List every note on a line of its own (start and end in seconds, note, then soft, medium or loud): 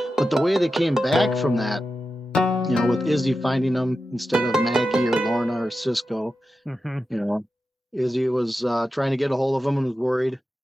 0.00 0.16 B4 medium
0.18 0.36 C5 medium
0.37 0.55 E5 loud
0.56 0.75 C5 medium
0.76 0.95 B4 medium
0.96 1.15 C5 medium
1.12 3.54 B2 medium
1.12 2.33 B4 medium
2.35 4.75 F#3 medium
2.35 4.32 F#4 medium
2.76 4.36 C4 soft
4.34 4.61 B4 medium
4.34 4.54 B4 medium
4.54 4.74 C5 medium
4.54 4.80 C5 medium
4.74 5.01 B4 medium
4.74 4.93 B4 medium
4.94 5.12 C5 medium
4.94 5.22 C5 medium
5.13 8.54 B4 medium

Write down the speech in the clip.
But the way they came back from that, you know, with Izzy finding them instead of Maggie or Lorna or Cisco, Mhm. you know, Izzy was uh, trying to get a hold of him and was worried.